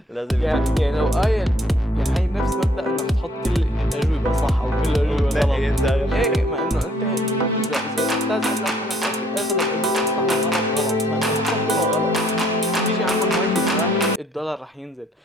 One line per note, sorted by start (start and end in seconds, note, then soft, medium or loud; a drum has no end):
0.30 0.52 A1 medium
0.30 7.70 C3 medium
0.30 7.70 G3 medium
0.30 7.70 A3 medium
0.30 kick loud
0.30 closed hi-hat soft
0.53 0.75 A1 medium
0.53 0.97 C4 medium
0.53 0.97 E4 medium
0.53 0.97 G4 medium
0.53 0.97 B4 medium
0.66 closed hi-hat medium
0.77 0.87 A1 medium
0.77 kick loud
0.77 closed hi-hat medium
0.89 1.21 A1 medium
1.00 1.10 C4 medium
1.00 1.10 E4 medium
1.00 1.10 G4 medium
1.00 1.10 B4 medium
1.13 closed hi-hat medium
1.23 1.68 A1 medium
1.23 kick loud
1.23 closed hi-hat medium
1.46 kick medium
1.59 closed hi-hat medium
1.70 2.03 A1 medium
1.70 kick loud
1.70 closed hi-hat medium
2.06 2.27 C2 medium
2.06 closed hi-hat medium
2.16 kick loud
2.16 closed hi-hat soft
2.29 2.50 G1 medium
2.39 2.83 C4 medium
2.39 2.83 E4 medium
2.39 2.83 G4 medium
2.39 2.83 B4 medium
2.52 closed hi-hat medium
2.63 kick loud
2.63 closed hi-hat soft
2.86 2.97 C4 medium
2.86 2.97 E4 medium
2.86 2.97 G4 medium
2.86 2.97 B4 medium
2.98 closed hi-hat medium
3.09 kick loud
3.09 closed hi-hat medium
3.45 3.66 A1 medium
3.45 closed hi-hat medium
3.56 kick loud
3.56 closed hi-hat medium
3.68 3.90 A1 medium
3.92 closed hi-hat medium
4.02 4.24 A1 loud
4.02 kick loud
4.02 closed hi-hat soft
4.25 4.47 A1 loud
4.25 4.69 C4 medium
4.25 4.69 E4 medium
4.25 4.69 G4 medium
4.25 4.69 B4 medium
4.38 closed hi-hat medium
4.49 4.59 A1 medium
4.49 kick loud
4.49 closed hi-hat soft
4.61 4.94 A1 medium
4.72 4.83 C4 medium
4.72 4.83 E4 medium
4.72 4.83 G4 medium
4.72 4.83 B4 medium
4.85 closed hi-hat medium
4.95 5.40 A1 medium
4.95 kick loud
4.95 closed hi-hat medium
5.18 kick medium
5.31 closed hi-hat medium
5.42 5.75 A1 medium
5.42 kick loud
5.42 closed hi-hat soft
5.78 5.99 C2 medium
5.78 5.84 G4 medium
5.78 closed hi-hat medium
5.88 5.96 G4 medium
5.88 kick loud
5.88 closed hi-hat soft
6.01 6.22 G1 medium
6.11 6.55 C4 medium
6.11 6.55 E4 medium
6.11 6.58 G4 medium
6.11 6.55 G4 medium
6.11 6.55 B4 medium
6.24 closed hi-hat medium
6.35 kick loud
6.35 closed hi-hat soft
6.58 6.69 C4 medium
6.58 6.69 E4 medium
6.58 6.69 G4 medium
6.58 6.69 B4 medium
6.70 6.81 A1 medium
6.70 closed hi-hat medium
6.81 closed hi-hat medium
6.81 swell medium
7.17 closed hi-hat medium
7.28 closed hi-hat soft
7.40 7.46 C4 medium
7.40 7.46 E4 medium
7.40 7.46 G4 medium
7.40 7.46 B4 medium
7.64 closed hi-hat medium
7.74 14.16 A2 medium
7.74 14.16 A3 medium
7.74 14.16 C4 medium
7.74 14.16 G4 medium
7.74 14.16 A4 medium
7.74 clap soft
7.74 closed hi-hat soft
7.74 riser medium
7.98 8.42 C4 medium
7.98 8.42 E4 medium
7.98 8.42 G4 medium
7.98 8.42 B4 loud
7.98 open hi-hat loud
8.10 clap soft
8.10 closed hi-hat medium
8.16 14.16 E5 medium
8.21 closed hi-hat medium
8.44 8.55 C4 medium
8.44 8.55 E4 medium
8.44 8.55 G4 medium
8.44 8.55 B4 medium
8.44 clap soft
8.44 open hi-hat loud
8.57 closed hi-hat medium
8.64 14.16 C5 medium
8.64 clap medium
8.64 closed hi-hat medium
8.91 open hi-hat loud
9.03 clap soft
9.03 closed hi-hat medium
9.14 closed hi-hat medium
9.37 open hi-hat loud
9.50 9.57 G4 medium
9.50 closed hi-hat medium
9.60 9.68 G4 medium
9.60 clap soft
9.60 closed hi-hat medium
9.84 10.28 C4 medium
9.84 10.28 E4 medium
9.84 10.28 G4 medium
9.84 10.30 G4 medium
9.84 10.28 B4 loud
9.84 open hi-hat loud
9.96 clap soft
9.96 closed hi-hat medium
10.07 closed hi-hat medium
10.30 10.41 C4 medium
10.30 10.41 E4 medium
10.30 10.41 G4 medium
10.30 10.41 B4 medium
10.30 clap medium
10.30 open hi-hat loud
10.43 closed hi-hat medium
10.53 clap medium
10.53 closed hi-hat medium
10.77 10.94 A4 medium
10.77 open hi-hat loud
10.89 closed hi-hat medium
11.00 closed hi-hat medium
11.23 11.31 A4 medium
11.23 clap medium
11.23 open hi-hat loud
11.36 11.43 A4 medium
11.36 closed hi-hat medium
11.46 clap medium
11.46 closed hi-hat soft
11.70 12.14 C4 medium
11.70 12.14 E4 medium
11.70 12.14 G4 medium
11.70 12.14 B4 loud
11.70 open hi-hat loud
11.82 closed hi-hat medium
11.93 closed hi-hat soft
12.16 12.27 C4 medium
12.16 12.27 E4 medium
12.16 12.27 G4 medium
12.16 12.27 B4 medium
12.16 clap medium
12.16 open hi-hat loud
12.29 closed hi-hat medium
12.39 clap medium
12.39 closed hi-hat medium
12.63 open hi-hat loud
12.75 clap medium
12.75 closed hi-hat medium
12.86 closed hi-hat soft
13.09 clap medium
13.09 open hi-hat loud
13.22 13.29 G4 medium
13.22 closed hi-hat medium
13.32 13.40 G4 medium
13.32 clap medium
13.32 closed hi-hat soft
13.56 14.00 C4 medium
13.56 14.00 E4 medium
13.56 14.00 G4 medium
13.56 14.02 G4 loud
13.56 14.00 B4 loud
13.56 open hi-hat loud
13.68 clap medium
13.68 closed hi-hat medium
13.79 closed hi-hat soft
14.02 14.13 C4 medium
14.02 14.13 E4 medium
14.02 14.13 G4 medium
14.02 14.13 B4 medium
14.02 clap medium
14.02 open hi-hat loud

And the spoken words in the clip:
لازم يعني, يعني لو قايل يعني هي نفس مبدأ إنك تحط كل الاجوبه صح أو كل الاجوبه غلط. أنت آخر شيء. إيه ما إنه أنت اذا إذا الأستاذ قال لك أنا أغلب أجوبتي الصح والغلط غلط فأنت حطهم كلهم غلط. بيجي عمك مايك فغالي الدولار رح ينزل.